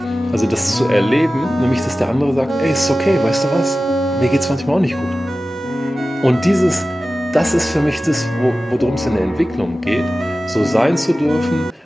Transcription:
0.02 0.74 F#2 medium
0.02 0.35 B3 medium
0.02 0.33 B3 medium
0.36 0.73 C#4 medium
0.36 0.68 G#4 medium
0.72 1.33 B2 medium
0.72 1.02 B3 medium
0.72 1.44 E4 medium
1.07 1.37 E4 medium
1.42 2.34 F#2 medium
1.42 1.72 B3 medium
1.42 2.08 D#4 medium
1.77 2.07 G#4 medium
2.12 2.42 B3 medium
2.47 3.19 F#2 medium
2.47 2.77 A#3 medium
2.47 4.54 C#4 loud
2.82 3.12 F#4 medium
3.17 3.78 C#3 medium
3.17 3.47 C#4 medium
3.52 3.82 F#4 medium
3.87 4.79 F#2 medium
3.87 4.18 C#4 medium
4.22 4.52 F#4 medium
4.58 4.88 B3 medium
4.91 5.53 F#2 medium
4.91 5.23 B3 medium
4.91 5.28 C#5 medium
5.26 5.58 F#4 medium
5.26 5.93 B4 medium
5.62 6.24 C#3 medium
5.62 5.93 B3 medium
5.96 6.28 E4 medium
5.96 6.29 F#5 medium
6.31 7.24 F#2 medium
6.31 6.63 B3 medium
6.31 7.04 E5 medium
6.68 6.98 F#4 medium
7.01 7.33 B3 medium
7.01 7.38 D#5 medium
7.35 7.99 D#2 medium
7.35 7.68 A#3 medium
7.35 8.73 C#5 medium
7.73 8.03 F#4 medium
8.08 8.69 A#2 medium
8.08 8.38 C#4 medium
8.44 8.74 F#4 medium
8.78 9.70 D#2 medium
8.78 9.08 C#4 medium
9.15 9.44 F#4 medium
9.49 9.79 B3 medium
9.84 10.45 F#2 medium
9.84 10.14 B3 medium
9.84 10.21 D#5 medium
10.19 10.49 F#4 medium
10.19 10.85 E5 loud
10.55 11.15 C#3 medium
10.55 10.84 B3 medium
10.90 11.19 E4 medium
10.90 11.26 A#4 medium
11.25 11.70 F#2 medium
11.25 11.54 B3 medium
11.25 11.70 B4 medium
11.60 11.70 F#4 medium

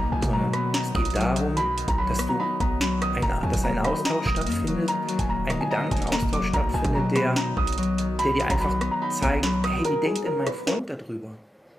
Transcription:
0.00 0.11 B1 loud
0.00 0.17 B2 medium
0.00 0.74 D#4 medium
0.00 0.87 D#5 medium
0.12 0.22 B1 loud
0.12 1.35 D#3 medium
0.12 0.29 G#5 medium
0.22 0.92 B2 loud
0.22 kick loud
0.22 closed hi-hat medium
0.33 1.14 F#3 medium
0.33 0.50 A#5 medium
0.53 0.94 B3 loud
0.53 0.70 B5 medium
0.53 cross-stick medium
0.53 closed hi-hat medium
0.74 2.39 D#4 medium
0.74 0.91 A#5 medium
0.74 snare loud
0.74 closed hi-hat medium
0.95 1.84 B1 loud
0.95 2.19 B3 medium
0.95 1.53 D#6 medium
0.95 kick medium
1.05 closed hi-hat medium
1.10 closed hi-hat medium
1.16 1.41 F#3 medium
1.16 closed hi-hat medium
1.21 closed hi-hat soft
1.36 1.62 D#3 medium
1.36 closed hi-hat medium
1.57 1.83 B2 medium
1.57 1.86 B5 loud
1.57 closed hi-hat medium
1.78 3.01 D#3 medium
1.78 closed hi-hat medium
1.88 2.28 B1 loud
1.88 1.97 A#5 medium
1.88 kick loud
1.88 closed hi-hat medium
1.98 2.80 F#3 medium
1.98 2.27 B5 medium
2.19 2.60 B3 loud
2.19 cross-stick medium
2.19 closed hi-hat medium
2.29 2.38 A#5 medium
2.40 3.84 D#4 medium
2.40 2.57 B5 medium
2.60 3.20 B1 loud
2.60 3.70 B3 medium
2.60 2.77 A#5 medium
2.60 kick loud
2.60 closed hi-hat medium
2.81 3.07 F#3 medium
2.81 2.98 B5 medium
2.81 snare loud
3.02 3.21 D#3 medium
3.02 3.19 D#6 medium
3.02 cross-stick medium
3.02 closed hi-hat medium
3.22 3.42 D#1 loud
3.22 4.87 D#3 medium
3.22 3.39 A#5 loud
3.22 kick loud
3.22 closed hi-hat medium
3.43 3.53 D#2 loud
3.43 4.66 F#3 medium
3.43 3.60 G#5 medium
3.53 3.93 D#1 loud
3.53 kick loud
3.53 closed hi-hat loud
3.64 4.46 A#3 medium
3.64 3.81 A#5 medium
3.84 4.25 D#4 medium
3.84 4.01 B5 medium
3.84 cross-stick medium
3.84 closed hi-hat medium
4.05 5.70 D#5 medium
4.05 4.22 A#5 medium
4.05 snare loud
4.05 closed hi-hat medium
4.26 4.48 D#1 loud
4.26 5.50 D#4 medium
4.26 4.84 D#6 medium
4.26 kick loud
4.36 closed hi-hat medium
4.41 closed hi-hat medium
4.46 4.64 F#2 loud
4.46 5.29 A#3 medium
4.46 closed hi-hat medium
4.52 closed hi-hat soft
4.62 4.77 D#1 loud
4.67 4.93 F#3 medium
4.67 closed hi-hat medium
4.88 6.58 D#3 medium
4.88 5.17 A#5 loud
4.88 closed hi-hat medium
5.09 6.32 F#3 medium
5.09 closed hi-hat medium
5.19 5.59 D#1 loud
5.19 5.28 G#5 medium
5.19 kick medium
5.19 closed hi-hat medium
5.29 6.12 A#3 medium
5.29 5.58 A#5 loud
5.50 5.91 D#4 medium
5.50 cross-stick medium
5.50 closed hi-hat medium
5.61 5.69 G#5 medium
5.71 7.49 D#5 medium
5.71 5.88 A#5 medium
5.91 6.21 D#1 loud
5.91 7.37 D#4 medium
5.91 6.08 G#5 medium
5.91 kick loud
5.91 closed hi-hat medium
5.97 closed hi-hat medium
6.02 closed hi-hat medium
6.07 closed hi-hat medium
6.12 6.60 A#3 loud
6.12 6.29 A#5 medium
6.12 snare loud
6.22 6.45 D#1 loud
6.22 kick loud
6.33 6.58 F#3 medium
6.33 6.50 D6 medium
6.33 closed hi-hat medium
6.43 6.53 F#1 loud
6.54 6.73 B1 loud
6.54 6.79 B2 medium
6.54 6.71 A#5 loud
6.54 kick loud
6.54 closed hi-hat medium
6.74 6.84 B1 loud
6.74 7.97 D#3 medium
6.74 6.91 G#5 loud
6.84 7.54 B2 loud
6.84 kick loud
6.84 closed hi-hat loud
6.95 7.77 F#3 medium
6.95 7.12 A#5 medium
7.16 7.56 B3 loud
7.16 7.33 B5 medium
7.16 cross-stick medium
7.16 closed hi-hat medium
7.36 9.01 D#4 medium
7.36 7.53 A#5 medium
7.36 snare loud
7.36 closed hi-hat medium
7.57 8.46 B1 loud
7.57 8.81 B3 medium
7.57 8.15 D#6 medium
7.57 kick loud
7.67 closed hi-hat medium
7.73 closed hi-hat medium
7.78 8.03 F#3 medium
7.78 closed hi-hat medium
7.83 closed hi-hat soft
7.98 8.24 D#3 medium
7.98 closed hi-hat medium
8.19 8.45 B2 loud
8.19 8.48 B5 loud
8.19 closed hi-hat medium
8.40 9.62 D#3 medium
8.40 closed hi-hat medium
8.50 8.90 B1 loud
8.50 8.59 A#5 medium
8.50 kick loud
8.50 closed hi-hat medium
8.60 9.42 F#3 medium
8.60 8.90 B5 medium
8.81 9.22 B3 loud
8.81 cross-stick medium
8.81 closed hi-hat medium
8.91 9.00 A#5 medium
9.02 10.79 D#4 medium
9.02 9.19 B5 medium
9.22 9.82 B1 loud
9.22 10.79 B3 medium
9.22 9.39 A#5 medium
9.22 kick loud
9.22 closed hi-hat medium
9.43 9.69 F#3 loud
9.43 9.60 B5 medium
9.43 snare loud
9.64 9.90 D#3 medium
9.64 9.81 D#6 medium
9.64 cross-stick medium
9.64 closed hi-hat medium
9.85 10.02 A#4 loud
9.85 closed hi-hat medium
10.05 10.22 G#4 medium
10.16 closed hi-hat medium
10.26 10.43 A#4 medium
10.47 10.64 B4 medium
10.47 cross-stick medium
10.47 closed hi-hat medium
10.67 10.79 A#4 medium
10.67 snare loud
10.67 closed hi-hat medium

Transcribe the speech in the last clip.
sondern es geht darum, dass du ein, dass ein Austausch stattfindet, ein Gedankenaustausch stattfindet, der, der dir einfach zeigt, hey, wie denkt denn mein Freund darüber?